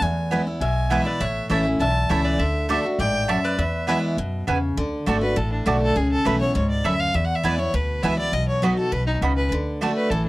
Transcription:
0.01 upright bass E2, steel-string acoustic guitar E2, resonator guitar played with a steel bar E5, fiddle G#5
0.31 steel-string acoustic guitar E3 G#3 B3 E4, mandolin B3 E4 B4 G#5
0.47 steel-string acoustic guitar B3 E4
0.61 upright bass B1, steel-string acoustic guitar B2, resonator guitar played with a steel bar E5, fiddle G#5
0.90 steel-string acoustic guitar E3 G#3 B3 E4, mandolin B3 E4 B4 G#5, resonator guitar played with a steel bar B4, fiddle E5
1.05 steel-string acoustic guitar B3 E4, resonator guitar played with a steel bar B4, fiddle D5
1.21 upright bass A1, steel-string acoustic guitar A2, resonator guitar played with a steel bar C#5, fiddle E5
1.50 upright bass A1, steel-string acoustic guitar E3 A3 C#4 E4, mandolin A3 E4 C#5 A5, resonator guitar played with a steel bar C#5, fiddle E5
1.65 steel-string acoustic guitar C#4 E4
1.80 upright bass B1, steel-string acoustic guitar E2, resonator guitar played with a steel bar E5, fiddle A5
2.09 upright bass C#2, steel-string acoustic guitar E3 A3 C#4 E4, mandolin A3 E4 C#5 A5, resonator guitar played with a steel bar C#5, fiddle E5
2.25 resonator guitar played with a steel bar B4, fiddle D5
2.39 upright bass D2, steel-string acoustic guitar D3, resonator guitar played with a steel bar A4, fiddle E5
2.69 steel-string acoustic guitar D3 A3 D4 F#4, mandolin A3 F#4 D5 A5, resonator guitar played with a steel bar A4, fiddle E5
2.84 steel-string acoustic guitar D4 F#4
2.99 upright bass A1, steel-string acoustic guitar G#2, resonator guitar played with a steel bar D5, fiddle G5
3.28 steel-string acoustic guitar F#2, mandolin A3 F#4 D5 A5, resonator guitar played with a steel bar A4, fiddle E5
3.45 resonator guitar played with a steel bar B4, fiddle D5
3.58 upright bass E2, steel-string acoustic guitar E2, resonator guitar played with a steel bar B4, fiddle E5
3.87 steel-string acoustic guitar E3 G#3 B3 E4, mandolin B3 E4 B4 G#5, resonator guitar played with a steel bar B4, fiddle E5
4.17 upright bass F#2, steel-string acoustic guitar B2
4.47 upright bass E2, steel-string acoustic guitar C#3, mandolin B3 E4 B4 G#5
4.77 upright bass D2, steel-string acoustic guitar D3
5.06 upright bass G#1, steel-string acoustic guitar D3 A3 D4 F#4, mandolin A3 F#4 D5 A5
5.21 steel-string acoustic guitar D4 F#4, fiddle B4
5.36 upright bass A1, steel-string acoustic guitar A2, fiddle A4
5.52 fiddle D4
5.66 upright bass B1, steel-string acoustic guitar D3 A3 D4 F#4, mandolin A3 F#4 D5 A5, fiddle F#4
5.82 fiddle A4
5.96 upright bass C#2, steel-string acoustic guitar C#3, fiddle G#4
6.12 fiddle A4
6.25 upright bass B1, steel-string acoustic guitar E3 A3 B3 E4, mandolin C#4 A4 E5 B5, fiddle B4
6.40 steel-string acoustic guitar B3 E4, fiddle C#5
6.55 upright bass C#2, steel-string acoustic guitar G#2, fiddle C#5
6.70 fiddle D5
6.84 upright bass D2, steel-string acoustic guitar F#2, mandolin C#4 A4 E5 B5, fiddle E5
7.00 fiddle F5
7.14 steel-string acoustic guitar E2, upright bass E2, fiddle E5
7.25 fiddle F#5
7.35 fiddle E5
7.43 upright bass E2, steel-string acoustic guitar E3 G#3 B3 E4, mandolin B3 E4 B4 G#5, fiddle D5
7.58 steel-string acoustic guitar B3 E4, fiddle C#5
7.74 upright bass D2, steel-string acoustic guitar B2, fiddle B4
8.03 upright bass C#2, steel-string acoustic guitar E3 G#3 B3 E4, mandolin B3 E4 B4 G#5, fiddle E5
8.18 steel-string acoustic guitar B3 E4, fiddle D5
8.32 upright bass B1, steel-string acoustic guitar B2, fiddle D#5
8.48 fiddle C#5
8.62 steel-string acoustic guitar F#3 B3 D#4 F#4, mandolin B3 F#4 D#5 B5, fiddle B4
8.77 steel-string acoustic guitar D#4 F#4, fiddle A4
8.92 upright bass B1, steel-string acoustic guitar B2, fiddle B4
9.07 fiddle D#4
9.21 upright bass C#2, steel-string acoustic guitar C#3, mandolin B3 F#4 D#5 B5
9.37 fiddle B4
9.51 upright bass D2, steel-string acoustic guitar D3
9.81 steel-string acoustic guitar D3 A3 D4 F#4, mandolin A3 F#4 D5 A5
9.96 fiddle B4
10.10 upright bass A1, steel-string acoustic guitar E3, fiddle A4

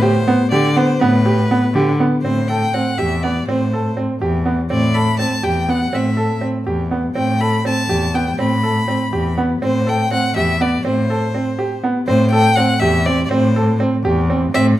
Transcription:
Already playing: cello A2
0.02 grand piano G4, violin C5
0.28 grand piano B3
0.51 cello D3, grand piano G4, violin D5
0.76 grand piano B3, violin C5
1.00 cello A2, grand piano B3, violin B4
1.26 grand piano G4
1.51 grand piano B3
1.74 cello D3, grand piano G4
2.00 grand piano B3
2.23 cello A2, grand piano C4, violin C5
2.48 grand piano A4, violin G5
2.74 grand piano C4, violin F#5
2.98 cello E2, grand piano G4, violin E5
3.23 grand piano B3, violin D5
3.46 cello A2, grand piano C4, violin C5
3.73 grand piano A4
3.97 grand piano C4
4.21 cello E2, grand piano G4
4.46 grand piano B3
4.70 cello A2, grand piano C4, violin D5
4.95 grand piano A4, violin B5
5.19 grand piano C4, violin A5
5.43 cello E2, grand piano G4, violin G5
5.69 grand piano B3, violin F#5
5.92 cello A2, grand piano C4, violin E5
6.17 grand piano A4
6.41 grand piano C4
6.66 cello E2, grand piano G4
6.91 grand piano B3
7.14 cello A2, grand piano C4, violin G5
7.41 grand piano A4, violin B5
7.65 grand piano C4, violin A5
7.88 cello E2, grand piano G4
8.14 grand piano B3, violin G5
8.37 cello A2, grand piano C4, violin B5
8.63 grand piano A4
8.88 grand piano C4
9.12 cello E2, grand piano G4
9.38 grand piano B3
9.61 cello A2, grand piano C4, violin C5
9.87 grand piano A4, violin G5
10.11 grand piano C4, violin F#5
10.34 cello E2, grand piano G4, violin E5
10.61 grand piano B3, violin D5
10.83 cello A2, grand piano C4, violin C5
11.10 grand piano A4
11.35 grand piano C4
11.59 grand piano G4
11.84 grand piano B3
12.07 cello A2, grand piano C4, violin C5
12.31 grand piano A4, violin G5
12.56 grand piano C4, violin F#5
12.80 cello E2, grand piano G4, violin E5
13.06 grand piano C4, violin D5
13.26 violin C5 D5
13.31 cello A2, grand piano C4
13.56 grand piano A4
13.80 grand piano C4
14.04 cello E2, grand piano G4
14.30 grand piano C4
14.53 cello A2, grand piano C4, violin E5

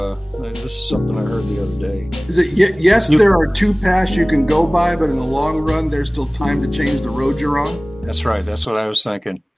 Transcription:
Already playing: upright bass G1, grand piano D3 G3 C4 E4 F#4 G4 E5 F#5 A#5
0.34 grand piano A#4
0.54 snare
0.90 upright bass B1, grand piano D#3 G#3 C#4, brush sweep
0.96 grand piano F#4
2.12 brush sweep, snare, hi-hat pedal
2.51 upright bass C#2
2.91 upright bass A#1
3.30 upright bass F#1, brush sweep
3.91 grand piano F#5
4.09 grand piano G#3 B3 D#4
4.19 grand piano D#5
4.48 grand piano C#5, brush sweep, snare, hi-hat pedal
4.77 grand piano B4
5.08 grand piano A#4
5.36 grand piano G#4
5.67 upright bass A#1, brush sweep, snare
6.40 grand piano D#3 G#3
6.47 grand piano C#4 F#4
6.85 grand piano C5, brush sweep, snare, hi-hat pedal
7.25 grand piano A#4
7.64 grand piano G#4, snare
8.03 upright bass D#2, brush sweep

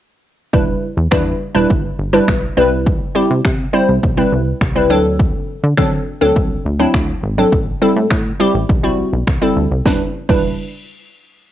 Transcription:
0.53 analog synth bass E1, synth pluck G3 D4 E4 B4, kick
0.97 analog synth bass E2
1.11 analog synth bass E2, synth pluck G3 D4 E4 B4, finger snap, kick
1.55 analog synth bass E1, synth pluck G3 D4 E4 B4
1.70 analog synth bass G1, kick
1.99 analog synth bass G1
2.13 synth pluck G3 D4 E4 B4
2.28 analog synth bass B1, finger snap, kick
2.57 analog synth bass C2, synth pluck G3 C4 E4 B4
2.86 kick
3.15 synth pluck G3 C4 E4 G4
3.30 analog synth bass C3
3.45 analog synth bass C3, finger snap, kick
3.73 synth pluck G3 C4 E4 C5
3.89 analog synth bass C2
4.03 analog synth bass B1, kick
4.17 synth pluck G3 C4 E4 B4
4.32 analog synth bass C2
4.61 analog synth bass C2, finger snap, kick
4.75 synth pluck G3 C4 E4 B4
4.90 analog synth bass D2, synth pluck F#3 C4 D4 A4
5.19 kick
5.64 analog synth bass D3
5.78 analog synth bass D3, synth pluck F#3 C4 D4 A4, finger snap, kick
6.21 analog synth bass D2, synth pluck F#3 C4 D4 A4
6.36 analog synth bass C2, kick
6.65 analog synth bass D2
6.80 synth pluck F#3 C4 D4 E4
6.94 analog synth bass D2, finger snap, kick
7.23 analog synth bass G#1
7.38 synth pluck F#3 C4 D4 A4
7.52 analog synth bass A1, kick
7.82 synth pluck G3 C4 E4 A4
7.96 analog synth bass A2
8.11 analog synth bass A2, finger snap, kick
8.40 synth pluck G3 C4 E4 G4
8.54 analog synth bass A1
8.69 analog synth bass B1, kick
8.83 synth pluck G3 C4 E4 F#4
8.98 analog synth bass B1
9.13 analog synth bass B1
9.27 analog synth bass C2, finger snap, kick
9.41 synth pluck G3 C4 E4 A4
9.56 analog synth bass D2
9.71 analog synth bass C2
9.85 analog synth bass E1, synth pluck G3 D4 E4 B4, kick, snare
10.29 analog synth bass E1, synth pluck G3 D4 E4 B4, kick, crash

